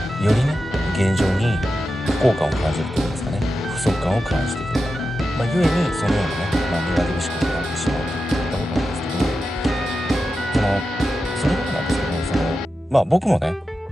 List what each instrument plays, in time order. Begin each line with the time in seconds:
0.06 distorted electric guitar E2 B2, transistor combo organ E5
0.29 distorted electric guitar E2 B2, transistor combo organ D5, kick, snare, open hi-hat, tambourine
0.48 distorted electric guitar E2 B2, transistor combo organ A#4
0.53 transistor combo organ B4
0.71 distorted electric guitar E2 B2 E3, kick, open hi-hat
0.96 distorted electric guitar E2 B2
1.17 distorted electric guitar E2 B2, kick, snare, open hi-hat, tambourine
1.40 distorted electric guitar E2 B2, transistor combo organ G4
1.63 distorted electric guitar D3 A3 D4, transistor combo organ E4, kick, open hi-hat
1.85 distorted electric guitar D3 A3, transistor combo organ D4
2.05 distorted electric guitar G2 D3, transistor combo organ C#4, kick, open hi-hat, tambourine
2.09 distorted electric guitar G3, transistor combo organ D4, snare
2.31 distorted electric guitar G2 D3
2.52 distorted electric guitar E2 B2 E3, kick, crash
2.76 distorted electric guitar E2 B2
2.96 distorted electric guitar E2 B2, kick, snare, open hi-hat, tambourine
3.20 distorted electric guitar E2 B2
3.41 distorted electric guitar E2 B2 E3, kick, open hi-hat
3.64 distorted electric guitar E2 B2, transistor combo organ G5
3.86 distorted electric guitar E2 B2, transistor combo organ E5, kick, snare, open hi-hat, tambourine
4.10 distorted electric guitar E2 B2, transistor combo organ D5
4.28 distorted electric guitar E2 B2, transistor combo organ F#5, kick, open hi-hat
4.33 distorted electric guitar E3, transistor combo organ G5
4.55 distorted electric guitar E2 B2, transistor combo organ E5
4.74 distorted electric guitar E2 B2, transistor combo organ D5, kick, snare, open hi-hat, tambourine
4.94 transistor combo organ F#5
4.99 distorted electric guitar E2 B2, transistor combo organ G5
5.19 distorted electric guitar D3 A3 D4, transistor combo organ E5, kick, open hi-hat
5.43 distorted electric guitar D3 A3, transistor combo organ D5
5.63 distorted electric guitar A2 E3 A3, transistor combo organ E4 A4, kick, snare, open hi-hat, tambourine
5.86 distorted electric guitar A2 E3
6.06 distorted electric guitar E2 B2, transistor combo organ C#5, kick, snare, crash, tambourine
6.12 distorted electric guitar E3
6.19 tambourine
6.30 distorted electric guitar E3, tambourine
6.36 distorted electric guitar B2
6.41 tambourine
6.52 distorted electric guitar E2 B2, transistor combo organ B4, kick, snare, tambourine, crash
6.57 distorted electric guitar E3
6.74 distorted electric guitar E3, transistor combo organ B4, tambourine
6.80 distorted electric guitar B2
6.95 transistor combo organ G#4, kick, snare, tambourine, crash
7.08 tambourine
7.19 distorted electric guitar E3, transistor combo organ G#4, tambourine
7.24 distorted electric guitar B2
7.30 tambourine
7.40 distorted electric guitar E2 B2, transistor combo organ F#4, kick, snare, tambourine, crash
7.46 distorted electric guitar E3
7.64 transistor combo organ G#4, tambourine
7.84 distorted electric guitar E2 B2, kick, snare, tambourine, crash
7.90 distorted electric guitar E3
7.96 tambourine
8.08 distorted electric guitar E3, tambourine
8.12 distorted electric guitar B2
8.17 tambourine
8.29 distorted electric guitar E2 B2, kick, snare, tambourine, crash
8.35 distorted electric guitar E3
8.52 distorted electric guitar E3, tambourine
8.58 distorted electric guitar B2
8.73 kick, snare, tambourine, crash
8.85 tambourine
8.98 distorted electric guitar E3, tambourine
9.04 distorted electric guitar B2
9.10 tambourine
9.20 distorted electric guitar E2 B2, kick, snare, tambourine, crash
9.25 distorted electric guitar E3
9.41 distorted electric guitar F#3 B3, tambourine
9.46 distorted electric guitar B2
9.64 distorted electric guitar B2 F#3, transistor combo organ D#5, kick, snare, tambourine, crash
9.69 distorted electric guitar B3
9.76 tambourine
9.86 distorted electric guitar B3, tambourine
9.91 distorted electric guitar F#3
9.98 tambourine
10.08 distorted electric guitar B2 F#3, kick, snare, tambourine, crash
10.12 distorted electric guitar B3, transistor combo organ C#5
10.30 distorted electric guitar B3, tambourine
10.35 distorted electric guitar F#3, transistor combo organ B4
10.54 kick, snare, tambourine, crash
10.67 tambourine
10.76 distorted electric guitar B3, tambourine
10.81 distorted electric guitar F#3, transistor combo organ B4
10.98 distorted electric guitar B2 F#3, kick, tambourine, crash
11.02 distorted electric guitar B3, transistor combo organ G#4, snare
11.25 transistor combo organ B4, tambourine
11.44 distorted electric guitar C#3 G#3, kick, snare, crash
11.49 distorted electric guitar C#4
11.65 distorted electric guitar C#4, tambourine
11.70 distorted electric guitar G#3
11.88 distorted electric guitar C#3 G#3, kick, snare, tambourine, crash
11.94 distorted electric guitar C#4
12.12 distorted electric guitar C#4, tambourine
12.17 distorted electric guitar G#3
12.33 kick, snare, tambourine, crash
12.57 distorted electric guitar C#4
12.61 distorted electric guitar G#3